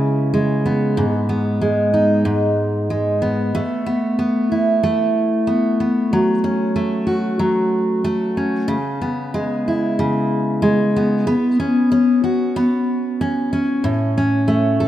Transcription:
steel-string acoustic guitar
Already playing: C#3 G#3 B3 E4
0.34 G#3
0.66 B3
0.97 G#2
1.29 B3
1.61 G#3
1.94 D#4
2.25 G#2
2.90 G#3
3.22 B3
3.55 A3
3.86 B3
4.19 B3
4.52 E4
4.83 A3
5.47 B3
5.80 B3
6.13 F#3
6.44 C#4
6.76 A3
7.07 F#4
7.39 F#3
8.04 A3
8.37 C#4
8.68 C#3
9.02 B3
9.34 G#3
9.68 E4
9.99 C#3
10.62 G#3
10.96 B3
11.27 B3
11.60 C#4
11.92 C#4
12.24 F#4
12.56 B3
13.21 C#4
13.53 C#4
13.84 A2
14.18 C#4
14.48 A3
14.80 A4

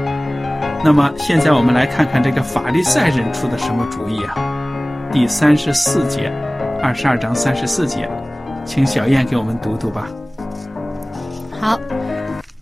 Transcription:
upright piano
Already playing: C#2 C#3
0.07 G#5
0.25 F3 G#3 C#4
0.44 G5
0.62 G#1 G#2 C#5 F5 G#5
0.80 A#5
0.99 F3 G#3 C#4
1.20 G#5
1.37 C#2 C#3 G#4 C#5 F5
1.58 A#5
1.75 F3 G#3 C#4 G#5
1.95 G5
2.13 G#1 G#2 C#5 F5 G#5
2.50 F3 G#3 C#4
2.69 A#5
2.86 C2 C3 C5 D#5 G#5
3.04 A#5
3.24 F#3 G#3 D#4
3.61 C2 C3 F#5 G#5 C6
3.79 C#6
3.99 F#3 G#3 D#4
4.18 D#6
4.36 C#2 C#3 F5 G#5 C#6
4.73 F3 G#3 C#4
5.10 G#1 G#2
5.48 F3 G#3 C#4
5.68 F5
5.86 C#2 C#3 E4 G#4 C#5
6.04 E5
6.22 E3 G#3 C#4
6.43 D#5
6.59 G#1 G#2 G#4 C#5 E5
6.79 F5
6.98 E3 G#3 C#4
7.17 E5
7.34 A#1 A#2 G#4 A#4 D5
7.53 G5
7.72 F3 G#3 D4
7.91 F5
8.09 D#1 D#2
8.47 D#3 A#3 D#4 G5
8.85 G#1 G#2 C5 D#5 G#5
9.24 D#3 C4 D#4
9.62 D#1 D#2
10.00 D#3 C4 D#4
10.38 G#1 G#2
10.76 G1 G2
11.15 F1 F2
11.52 G1 G2
11.72 C#4 C#5
11.90 G#1 G#2 C4 C5
12.09 D#4 D#5
12.28 D#3 C4 D#4

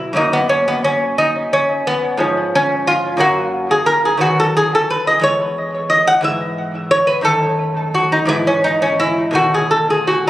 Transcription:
lute
Already playing: B2 F#3 D#4 E4
0.13 F#2 F#3 A#3 D#4
0.33 B3
0.49 C#4
0.68 B3
0.84 C#4
1.18 D#4
1.53 C#4
1.87 B3
2.17 G#2 F3 C#4
2.55 C#4
2.87 F4
3.17 F#2 F#3 A#3 F#4
3.71 G#4
3.86 A#4
4.05 G#4
4.17 D#3 F#3 B3 F#4
4.40 A4
4.57 G#4
4.75 A4
4.90 B4
5.07 D#5
5.20 E3 G#3 B3 C#5
5.90 D#5
6.07 F#5
6.21 G#2 E3 B3 E5
6.91 C#5
7.07 B4
7.21 F#2 D#3 A3 A4
7.94 F#4
8.12 D#4
8.25 G#2 E3 B3 E4
8.47 C#4
8.64 D#4
8.82 C#4
9.00 E4
9.31 B2 D#3 A3
9.35 F#4
9.54 G#4
9.71 A4
9.90 G#4
10.07 F#4

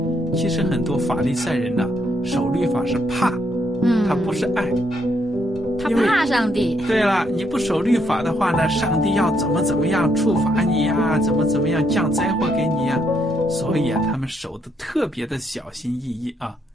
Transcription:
felt piano
Already playing: A2 E3 B3
0.03 B3
0.33 E3
0.63 F#3
0.92 B3
1.19 B2
1.47 B3
1.77 F#3
2.03 B3
2.32 C#4
2.60 B3
2.90 B2
3.21 F#3
3.51 B3
3.82 F#3
4.12 G3
4.42 B3
4.71 B2
5.02 B3
5.33 G3
5.63 B3
5.94 C#4
6.25 B3
6.57 B2
6.90 G3
7.24 B3
7.56 G3
7.88 A3
8.21 B3
8.53 D2 A5
8.75 A3
8.86 F#5
8.96 D4
9.18 A3 A4
9.37 A2
9.47 B4
9.58 D4
9.78 A4
9.96 D4
10.05 A2
10.36 D2 A5
10.54 A3
10.67 F#5
10.76 D4
10.97 A3 A4
11.16 A2
11.28 B4
11.38 D4
11.58 A4
11.78 D4
11.90 A2
12.18 A2 A5
12.38 B3
12.48 E5
12.78 B3 B4
12.96 E3
13.07 C#5
13.38 B4
13.68 E3
13.95 A2 A5

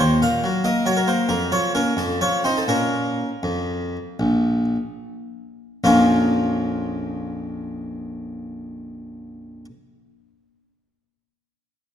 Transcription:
harpsichord
0.00 D#2 C5
0.22 A#2 F5
0.44 F#3
0.64 A#3 D#5
0.86 F#3 C#5
0.97 A#4
1.08 A#3 C5
1.29 F2 A#4
1.52 F3 C#5
1.75 A#3 C#4 A#4
1.97 F2 A4
2.21 F3 C#5
2.44 C4 D#4 C5
2.57 A4
2.68 A#2 A#3 C#4 A#4
3.43 F2
4.20 A#1
5.84 A#1 F2 F3 A#3 C#4 F4

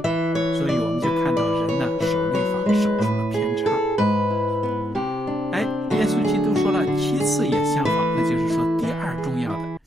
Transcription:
steel-string acoustic guitar
0.04 E3 E5
0.35 C#5
0.69 D5
1.02 E3 E4 B4
1.37 D5
1.69 C#5
2.00 E3 B4
2.33 F#3 C#5
2.66 G#3 B4
2.98 A2 B4
3.34 G#4
3.66 A4
3.98 G#2 B4
4.30 E4
4.63 B3
4.95 C3 G4
5.27 D4
5.59 C4
5.90 D3 F#3 A3 D4 F#4
6.25 G#4
6.56 F#4
6.87 D3 D4
7.20 G#4
7.52 A4
7.85 E3 A3 E4 B4
8.18 E4
8.50 E4
8.83 E3 E4
9.18 G#4
9.50 E4

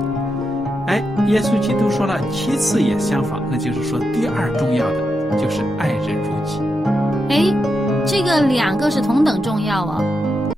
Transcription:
steel-string acoustic guitar
Already playing: C#3 C#4 F4
0.15 C#3
0.41 A#4
0.65 C#3
0.91 G4
1.16 G#3 G#4
1.44 C#5
1.69 C3 C5
1.93 C#3
2.20 D#3 A#4
2.48 G#4
2.71 G#3 A#4
3.00 G4
3.24 D#3
3.76 G4
4.01 G#4
4.28 A#2 A#4
4.55 D#5
4.79 D#3 C#5
5.30 G#2 C5
5.58 A#4
5.83 D#3 C5
6.09 G#4
6.32 D#3
6.60 D#4
6.85 C#3 G#3 C#4 F4 C#5
7.12 G4
7.35 G#3 G#4
7.64 C#5
7.87 C3 G#4
8.14 C#3
8.40 D#3
8.92 G#3
9.19 G#3
9.45 D#3
9.96 G#2 C5
10.24 C4 D#4

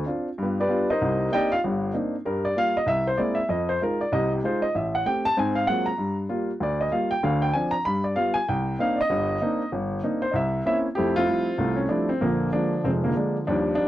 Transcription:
upright piano
0.06 C4 D4 F4
0.38 G2
0.42 B3 F4 G4 B4
0.60 D4 G4 B4 D5
0.68 G3 B3 F4
0.90 D#4 A#4 C5 D#5
1.01 C2 C3
1.31 A#3 C4 D4 D#4 G4 D5 D#5 G5
1.52 F4 F5
1.64 G1 G2
1.93 A#3 C4 D4 D#4
2.25 G2 G3 A#4
2.45 D5
2.56 G3 A#3 F4 F5
2.77 D#5
2.86 C2 E5
3.07 C5
3.18 G#3 A#3 C4 E4 D5
3.35 E5
3.49 F2 D#5
3.69 C5
3.82 G#3 D#4 F4 A#4
4.01 D5
4.12 C2 C3 D#5
4.33 G4
4.44 G#3 D#4 F4 C5
4.62 D#5
4.75 A1 E5
4.95 F#5
5.06 A3 C4 G4 G5
5.25 A5
5.37 G#2 C4 G#5
5.55 F5
5.67 F#3 G#3 A#3 C4 F4 F#5
5.86 A#5
5.98 G2
6.29 G3 A#3 F4
6.60 D2 D5
6.81 D#5
6.92 G3 A#3 F4 F5
7.11 G5
7.23 D2 D3 F5
7.42 G5
7.53 F3 C4 D4 G#5
7.71 A#5
7.85 G2 B5
8.04 D5
8.16 G3 B3 F4 F5
8.34 G#5
8.48 C2 G5
8.79 A#3 C4 D4 D#4 F5
9.01 D#5
9.10 G1 G2
9.42 A#3 C4 D4 D#4
9.72 G1
10.03 A#3 C4 D4 D#4
10.22 C5
10.31 C2 D#5
10.36 E5
10.65 A#3 C4 C#4 E4 E5
10.95 F2 A3 C4 E4 G4
11.16 A3 C4 F4
11.28 F3 G3 A3 E4
11.58 C2 A3 C4 F4
11.76 C#4
11.89 F3 G3 A3 D4 E4
12.09 C4
12.21 A#1 D3 F3 A#3
12.52 F3 G#3 A#3 D4
12.84 F1 F3 G#3 C4
13.04 D3 F3 A#3
13.16 G#3 A#3 D4
13.47 D#2 F3 G3 D4
13.75 G3 D4 D#4 F4

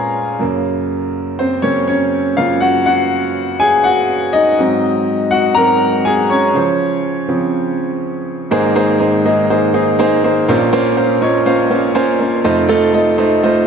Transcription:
upright piano
Already playing: A#2 G#3 C#4 F4 G#4 A#4 F5 G#5 A#5
0.39 F#2 C#3 A#3
1.39 C4 C5
1.62 F#2 C#3 A#3 C#4 C#5
1.88 C#4 C#5
2.37 F#2 C#3 A#3 F4 F5
2.61 F#4 F#5
2.86 F#4 F#5
3.60 G#4 G#5
3.84 F#4 F#5
4.33 D#4 D#5
4.59 G#2 F#3 C4
5.31 F#4 F#5
5.55 G#2 F#3 C4 A#4 A#5
6.05 G#4 G#5
6.30 C#4 C#5
6.54 C#3 F3 C5
7.28 C#3 F3 C4
8.51 G#1 G#2 A#3 D#4 G#4 C5
8.75 A#3 D#4 G#4 C5
9.00 A#3 D#4 G#4 C5
9.25 A#3 D#4 G#4 D#5
9.50 A#3 D#4 G#4 C5
9.74 A#3 D#4 G#4 C5
9.99 A#3 D#4 G#4 C5
10.24 A#3 D#4 G#4 C5
10.48 A#1 A#2 A#3 C#4 F4 C5
10.73 A#3 C#4 F4 C5
10.97 A#3 C#4 F4 C5
11.21 A#3 C#4 F4 C#5 D#5
11.46 A#3 C#4 F4 C5 F5
11.70 A#3 C#4 F4 C5
11.95 A#3 C#4 F4 C5 G#5
12.19 A#3 C#4 F4 C5
12.44 F1 F2 A3 D#4 F4 C5
12.69 A3 D#4 F4 A4
12.93 A3 D#4 F4 D#5
13.18 A3 D#4 F4 C5
13.43 A3 D#4 F4 C5

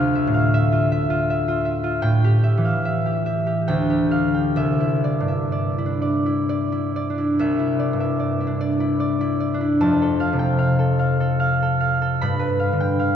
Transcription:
harp
Already playing: D2 E4 F4 E5 F5
0.15 E5
0.27 A2
0.34 F5
0.54 E5
0.72 F4
0.92 E5
1.10 F4
1.30 E5
1.48 F4
1.65 E5
1.84 F4
2.02 A2 G5
2.24 G4
2.43 E5
2.58 E3
2.65 F5
2.85 E5
3.06 G4
3.26 E5
3.47 G4
3.68 D2 G5
3.90 G4
4.11 F5
4.34 G5
4.56 C2 E5
4.80 E4
5.04 D5
5.20 G2
5.28 E5
5.52 D5
5.78 E4
5.86 D4
6.02 D5
6.26 E4
6.49 D5
6.72 E4
6.96 D5
7.10 D4
7.18 E4
7.39 C2 E5
7.59 E4
7.79 D5
7.93 G2
8.00 E5
8.20 D5
8.41 E4
8.47 D4
8.61 D5
8.80 E4
9.00 D5
9.21 E4
9.40 D5
9.54 D4
9.61 E4
9.81 F2 A5
10.02 A4
10.20 F5
10.33 C3
10.39 G5
10.59 F5
10.79 A4
10.99 F5
11.20 A4
11.40 F5
11.62 A4
11.80 F5
12.02 A4
12.21 G2 B5
12.39 B4
12.59 F5
12.73 D3
12.80 G5
12.99 F5

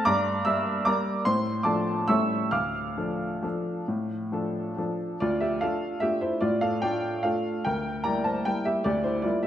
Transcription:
upright piano
0.05 G2 D5 A#5 D6
0.45 G3 A#3 A#4 E5 E6
0.85 G3 A#3 A#4 D5 A#5 D6
1.25 A2 C5 C6
1.63 F3 D4 A4 D5 A5 D6
2.08 A2 G3 C#4 A4 E5 C#6 E6
2.51 D2 F5 D6 F6
2.97 F3 D4 A4
3.43 F3 D4 A4
3.88 A2
4.32 F3 D4 A4
4.77 F3 D4 A4
5.20 D2 F4 D5
5.40 G4 E5
5.61 A3 D4 F4 A4 F5
6.00 A3 D4 F4 G4 E5
6.21 E4 C5
6.41 A2 F4 D5
6.61 A4 F5
6.82 A3 D4 F4 D5 G5
7.23 A3 D4 F4 A4 F5
7.65 D2 A#4 G5
8.04 G3 A#3 E4 D5 A#5
8.24 C5 A5
8.45 G3 A#3 E4 A#4 G5
8.65 G4 E5
8.84 D2 G4 D5
9.04 E4 C5
9.22 G3 A#3 E4 F4 D5
9.43 E5

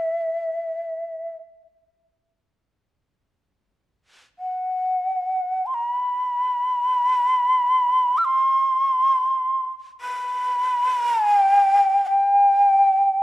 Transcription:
shakuhachi
Already playing: E5
4.39 F#5
5.66 C6
5.74 A#5
5.89 B5
8.18 E6
8.25 C6
10.01 B5
11.00 A#5
11.13 A5
11.25 G#5
11.38 G5
12.07 G5

